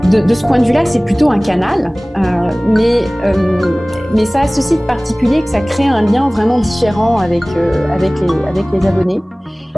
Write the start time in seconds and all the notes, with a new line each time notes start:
Already playing: D4
0.03 G1 G3 A#3 F4 A4, kick, cross-stick, snare
0.31 snare
0.58 snare
0.85 A#3 F4 A4, kick, cross-stick, snare
1.12 D2 D3, kick, snare
1.40 A#3 F4 A4, snare
1.68 cross-stick, snare
1.95 D4 C5, kick, snare
2.21 A#1 A#3 D5 A5 C6, kick, snare
2.25 A#4
2.50 snare
2.77 cross-stick, snare
3.04 D4 A4 C5, kick, snare
3.31 F2 F3 D5, kick, snare
3.59 D4 A4 C5, cross-stick, snare
3.87 snare
4.15 A#4, kick, snare
4.41 A#1 A#3 D4 A4 C5 G5, kick, cross-stick, snare
4.70 snare
4.97 snare
5.24 D4 A4 A#4 C5, kick, cross-stick, snare
5.52 F2 F3 C5, kick, snare
5.79 D4 A#4 C5, snare
6.07 cross-stick, snare
6.35 A4, kick, snare
6.62 F1 F3 A3 C4 F4 A4 E5 F5, kick, snare
6.90 snare
7.17 cross-stick, snare
7.44 A3 C4 F#4 A4, kick, snare
7.71 D2 D3 A4 D5 F#5, kick, snare
7.99 A3 C4 F#4, cross-stick, snare
8.27 G4, snare
8.48 F#4
8.54 F4, kick, snare
8.81 G1 G2 F3 A#3 D4 A#4 F5 G5 D6, kick, cross-stick, snare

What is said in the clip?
De, ce point de vue-là, c'est plutôt un canal, euh, mais, euh, mais ça a ceci de particulier que ça crée un lien vraiment différent avec, euh, avec, les, avec les abonnés,